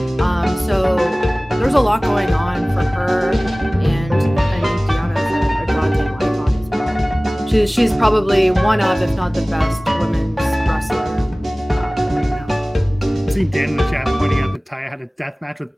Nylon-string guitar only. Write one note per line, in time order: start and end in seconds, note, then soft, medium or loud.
0.00 0.19 C4 medium
0.00 0.19 E4 medium
0.00 0.19 G4 medium
0.45 0.77 A3 medium
0.45 0.76 D4 medium
0.45 0.77 F#4 medium
0.97 1.05 A3 medium
0.97 1.06 D4 medium
0.97 1.06 F#4 medium
1.11 1.34 A3 medium
1.11 1.35 D4 medium
1.11 1.35 F#4 medium
1.50 1.58 A3 medium
1.50 1.58 D4 medium
1.50 1.58 F#4 medium
1.64 1.87 A3 medium
1.64 1.87 D4 medium
1.64 1.88 F#4 medium
2.03 2.29 A3 medium
2.03 2.29 D4 medium
2.03 2.29 F#4 medium
2.55 2.86 A#3 medium
2.55 2.86 D4 medium
2.55 2.86 G4 medium
3.07 3.15 A#3 medium
3.07 3.15 D4 medium
3.07 3.15 F#4 medium
3.21 3.44 A#3 medium
3.21 3.44 D4 medium
3.21 3.44 G4 medium
3.60 3.68 A#3 medium
3.60 3.68 D4 medium
3.60 3.68 G4 medium
3.73 3.96 A#3 medium
3.73 3.96 D4 medium
3.73 3.96 G4 medium
4.12 4.38 A#3 medium
4.12 4.38 D4 medium
4.12 4.38 G4 medium
4.62 4.95 A#3 medium
4.62 4.95 D4 medium
4.62 4.95 G4 medium
5.17 5.25 A#3 medium
5.17 5.25 D4 medium
5.17 5.25 G4 medium
5.29 5.53 A#3 medium
5.29 5.53 D4 medium
5.29 5.53 G4 medium
5.67 5.76 A#3 medium
5.67 5.76 D4 medium
5.67 5.76 G4 medium
5.82 6.05 A#3 medium
5.82 6.05 D4 medium
5.82 6.05 G4 medium
6.20 6.47 A#3 medium
6.20 6.47 D4 medium
6.20 6.47 G4 medium
6.73 7.05 A3 medium
6.73 7.05 D4 medium
6.73 7.05 F#4 medium
7.24 7.33 A3 medium
7.24 7.33 D4 medium
7.24 7.33 F#4 medium
7.38 7.62 A3 medium
7.38 7.62 D4 medium
7.38 7.62 F#4 medium
7.76 7.85 A3 medium
7.76 7.85 D4 medium
7.76 7.85 F#4 medium
7.89 8.14 A3 medium
7.89 8.14 D4 medium
7.89 8.14 F#4 loud
8.28 8.55 A3 medium
8.28 8.56 D4 medium
8.28 8.56 F#4 loud
8.82 9.14 A3 medium
8.82 9.14 C#4 medium
8.82 9.14 E4 medium
9.34 9.43 A3 medium
9.34 9.43 C#4 medium
9.34 9.43 E4 medium
9.47 9.71 A3 medium
9.47 9.71 C#4 medium
9.47 9.72 E4 medium
9.87 9.95 A3 medium
9.87 9.96 C#4 medium
9.87 9.95 E4 medium
10.00 10.24 A3 medium
10.00 10.24 C#4 medium
10.00 10.24 E4 medium
10.39 10.65 A3 medium
10.39 10.65 C#4 medium
10.39 10.66 E4 medium
10.91 11.23 A3 medium
10.91 11.23 D4 medium
10.91 11.23 F#4 medium
11.43 11.52 A3 medium
11.43 11.52 D4 medium
11.43 11.52 F#4 medium
11.58 11.81 A3 medium
11.58 11.81 D4 medium
11.58 11.81 F#4 medium
11.96 12.04 A3 medium
11.96 12.04 D4 medium
11.96 12.05 F#4 medium
12.10 12.33 A3 medium
12.10 12.33 D4 medium
12.10 12.34 F#4 medium
12.48 12.75 A3 medium
12.48 12.75 D4 medium
12.48 12.75 F#4 medium
13.01 13.33 A#3 medium
13.01 13.33 D4 medium
13.01 13.33 G4 medium
13.53 13.61 A#3 medium
13.53 13.61 D4 medium
13.53 13.62 G4 loud
13.66 13.90 A#3 medium
13.66 13.90 D4 medium
13.66 13.91 G4 medium
14.05 14.14 A#3 medium
14.05 14.14 D4 medium
14.05 14.14 G4 medium
14.19 14.43 A#3 medium
14.19 14.43 D4 medium
14.19 14.43 G4 medium